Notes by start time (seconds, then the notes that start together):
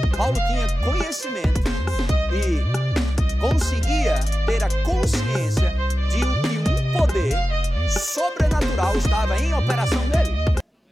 0.03 C2, kick
0.13 C5, cross-stick, closed hi-hat
0.25 C3
0.35 F1 F5, closed hi-hat
0.57 D#5
0.69 closed hi-hat
0.78 F2 D5
0.90 F1
1.00 cross-stick
1.12 closed hi-hat
1.22 C5, closed hi-hat
1.44 G#1 B4, kick
1.55 F1, kick, closed hi-hat
1.66 C5, snare, clap, closed hi-hat
1.77 F2
1.87 C5, cross-stick, open hi-hat
1.93 F1
1.99 snare
2.09 C2 D#5, kick, closed hi-hat
2.31 C5
2.42 closed hi-hat
2.53 D5
2.64 C3
2.74 cross-stick, closed hi-hat
2.91 C2
2.96 snare, clap
3.18 C2 D#5, kick, closed hi-hat
3.29 closed hi-hat
3.39 D#2 D#5
3.51 D#2, kick
3.61 C5, cross-stick, closed hi-hat
3.83 G#1 F5, closed hi-hat
4.05 D#5
4.16 closed hi-hat
4.21 closed hi-hat
4.26 D5, closed hi-hat
4.32 closed hi-hat
4.48 cross-stick
4.60 closed hi-hat
4.70 C5, closed hi-hat
4.92 G#1 B4
5.03 G#2, kick, closed hi-hat
5.13 C5, snare, clap, closed hi-hat
5.25 C3
5.35 cross-stick, open hi-hat
5.41 G#2
5.57 C2 D#5, kick, closed hi-hat
5.79 C5
5.90 closed hi-hat
6.00 D5
6.22 cross-stick, closed hi-hat
6.34 D#3
6.44 snare, clap
6.66 C3 D#5, kick, closed hi-hat
6.77 closed hi-hat
6.88 D#5
6.99 C2, kick
7.09 C5, cross-stick, closed hi-hat
7.21 C3
7.31 F1 F5, closed hi-hat
7.53 D#5
7.64 closed hi-hat
7.74 F2 D5
7.86 F1
7.96 cross-stick
8.08 closed hi-hat
8.18 C5, closed hi-hat
8.40 G#1 B4, kick
8.51 F1, kick, closed hi-hat
8.61 C5, snare, clap, closed hi-hat
8.73 F2
8.83 C5, cross-stick, open hi-hat
8.89 F1
8.95 snare
9.05 C2 D#5, kick, closed hi-hat
9.27 C5
9.38 closed hi-hat
9.49 D5
9.60 C3
9.70 cross-stick, closed hi-hat
9.87 C2
9.92 snare, clap
10.14 C2 D#5, kick, closed hi-hat
10.25 closed hi-hat
10.35 D#2 D#5
10.47 D#2, kick
10.57 C5, cross-stick, closed hi-hat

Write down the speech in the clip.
Paulo tinha conhecimento e conseguia ter a consciência de que um poder sobrenatural estava em operação nele.